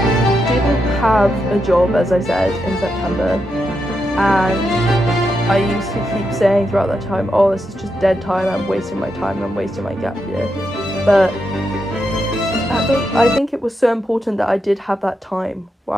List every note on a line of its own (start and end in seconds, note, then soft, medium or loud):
0.00 0.34 A#1 loud
0.00 0.34 A#2 loud
0.00 0.24 A4 loud
0.04 0.11 D3 medium
0.04 0.11 G3 medium
0.04 0.24 A5 loud
0.23 0.32 D3 medium
0.23 0.32 G3 medium
0.23 0.43 G4 loud
0.23 0.44 G5 loud
0.43 0.95 B1 loud
0.43 0.95 B2 medium
0.43 0.63 E4 loud
0.43 0.53 E5 loud
0.64 0.71 F3 medium
0.64 0.71 G3 medium
0.64 0.72 D4 medium
0.64 0.82 D5 medium
0.84 0.92 F3 medium
0.84 0.92 G3 medium
0.84 0.92 D4 medium
0.84 1.04 D5 medium
1.04 1.56 C2 medium
1.04 1.56 C3 medium
1.04 2.04 C4 medium
1.04 2.04 C5 medium
1.26 1.32 F3 medium
1.26 1.32 A3 medium
1.46 1.52 F3 medium
1.46 1.52 A3 medium
1.66 2.17 C2 medium
1.66 2.17 C3 medium
1.66 1.74 G3 medium
1.87 1.95 A3 medium
2.08 2.16 G3 medium
2.26 2.78 F1 medium
2.26 2.77 F2 medium
2.26 2.45 A4 loud
2.26 2.45 A5 medium
2.46 2.54 F3 medium
2.46 2.54 A3 medium
2.46 2.55 A#4 medium
2.46 2.66 A#5 loud
2.65 2.75 F3 medium
2.65 2.74 A3 medium
2.65 2.87 A4 medium
2.65 2.86 A5 loud
2.86 3.37 C2 medium
2.86 3.38 C2 medium
2.86 3.07 F4 medium
2.86 3.07 F5 loud
3.07 3.14 F3 medium
3.07 3.14 A3 medium
3.07 3.27 D4 medium
3.07 3.27 D5 medium
3.26 3.35 F3 medium
3.26 3.35 A3 medium
3.26 3.34 E4 medium
3.26 3.35 E5 medium
3.46 3.97 D2 medium
3.46 3.97 D3 medium
3.46 4.44 D4 medium
3.46 4.45 D5 loud
3.68 3.74 F3 medium
3.68 3.74 A3 medium
3.88 3.94 F3 medium
3.88 3.94 A3 medium
4.07 4.57 C2 medium
4.07 4.57 C3 medium
4.28 4.34 E3 medium
4.28 4.34 A3 medium
4.46 4.54 E3 medium
4.46 4.54 A3 medium
4.46 4.66 E4 loud
4.46 4.67 E5 loud
4.66 5.18 A#1 loud
4.66 5.18 A#2 medium
4.66 4.87 F4 loud
4.66 4.87 F5 loud
4.86 4.94 F3 medium
4.86 4.94 D4 medium
4.86 4.94 G4 loud
4.86 4.95 G5 loud
5.06 5.14 F3 medium
5.06 5.14 D4 medium
5.06 5.27 F4 loud
5.06 5.27 F5 loud
5.27 5.80 A#1 loud
5.27 5.79 A#2 loud
5.27 5.48 D4 loud
5.27 5.48 D5 loud
5.48 5.54 G3 medium
5.48 5.54 D4 medium
5.48 5.68 G4 medium
5.48 5.68 G5 loud
5.68 5.75 G3 medium
5.68 5.75 D4 medium
5.68 5.89 F4 medium
5.68 5.76 F5 loud
5.88 6.42 C2 medium
5.88 6.41 C3 medium
5.88 6.52 E4 medium
5.88 6.50 E5 medium
6.10 6.17 G3 medium
6.10 6.17 C4 medium
6.30 6.37 G3 soft
6.30 6.37 C4 medium
6.52 7.04 G1 medium
6.52 7.04 G2 medium
6.72 6.78 G3 soft
6.72 6.78 C4 medium
6.92 6.99 G3 soft
6.92 6.99 C4 soft
7.13 7.68 F1 medium
7.13 7.68 F2 soft
7.13 7.21 A3 soft
7.13 7.21 A4 soft
7.35 7.43 A3 soft
7.35 7.43 A4 soft
7.54 7.63 A3 soft
7.54 7.62 A4 soft
7.74 8.28 E1 medium
7.74 8.28 E2 medium
7.74 7.83 C4 soft
7.74 7.83 G4 soft
7.74 8.31 G4 medium
7.74 8.31 G5 medium
7.95 8.03 C4 soft
7.95 8.03 G4 soft
8.15 8.23 C4 soft
8.15 8.23 G4 soft
8.34 8.88 F1 medium
8.34 8.88 F2 medium
8.34 8.43 C4 soft
8.34 8.43 F4 soft
8.34 8.55 D5 medium
8.34 8.54 D6 medium
8.55 8.64 C4 soft
8.55 8.64 F4 soft
8.55 8.75 C5 medium
8.55 8.75 C6 medium
8.75 8.84 C4 soft
8.75 8.84 F4 soft
8.75 8.95 A#4 medium
8.75 8.83 A#5 medium
8.95 9.48 F1 medium
8.95 9.49 F2 medium
8.95 9.04 C4 medium
8.95 9.04 F4 medium
8.95 9.56 A4 medium
8.95 9.54 A5 medium
9.16 9.25 C4 soft
9.16 9.24 F4 soft
9.35 9.44 C4 medium
9.35 9.43 F4 medium
9.55 10.08 G1 medium
9.55 10.08 G2 medium
9.55 9.64 A#3 medium
9.55 9.64 D4 medium
9.76 9.84 A#3 medium
9.76 9.84 D4 soft
9.96 10.04 A#3 medium
9.96 10.04 D4 medium
10.15 10.68 F#1 medium
10.15 10.68 F#2 medium
10.15 10.23 A3 medium
10.15 10.23 D4 medium
10.15 10.24 A4 medium
10.15 10.23 A5 medium
10.34 10.43 A3 medium
10.34 10.43 D4 medium
10.34 10.55 C5 medium
10.34 10.54 C6 medium
10.55 10.63 A3 medium
10.55 10.63 D4 medium
10.55 10.75 D5 medium
10.55 10.75 D6 medium
10.74 11.27 G1 medium
10.74 11.27 G2 medium
10.74 10.83 D4 medium
10.74 10.83 G4 medium
10.74 10.94 E5 loud
10.74 10.94 E6 loud
10.94 11.03 D4 medium
10.94 11.02 G4 medium
10.94 11.14 D5 medium
10.94 11.14 D6 medium
11.14 11.22 D4 medium
11.14 11.22 G4 medium
11.14 11.34 C5 medium
11.14 11.34 C6 loud
11.33 11.86 G1 medium
11.33 11.86 G2 medium
11.33 11.41 D4 medium
11.33 11.41 G4 medium
11.33 11.93 A#4 medium
11.33 11.94 A#5 loud
11.52 11.61 D4 medium
11.52 11.60 G4 medium
11.73 11.81 D4 medium
11.73 11.81 G4 medium
11.93 12.46 A1 loud
11.93 12.46 A2 medium
11.93 12.01 A3 medium
11.93 12.01 E4 medium
11.93 12.33 C5 loud
11.93 12.32 C6 loud
12.13 12.21 A3 medium
12.13 12.21 E4 medium
12.32 12.40 A3 medium
12.32 12.40 E4 medium
12.32 12.53 E5 loud
12.32 12.53 E6 loud
12.52 13.05 F1 medium
12.52 13.05 F2 medium
12.52 12.60 A3 medium
12.52 12.60 D4 medium
12.52 12.73 F5 loud
12.52 12.61 F6 loud
12.72 12.81 A3 medium
12.72 12.81 D4 medium
12.72 12.93 E5 medium
12.72 12.92 E6 loud
12.91 13.00 A3 medium
12.91 13.00 D4 medium
12.91 13.12 D5 medium
12.91 13.01 D6 loud
13.11 13.38 G1 loud
13.11 13.38 G2 medium
13.11 13.19 A#3 medium
13.11 13.19 D4 medium
13.11 13.38 E5 loud
13.11 13.38 E6 loud
13.31 13.38 A#3 medium
13.31 13.38 D4 medium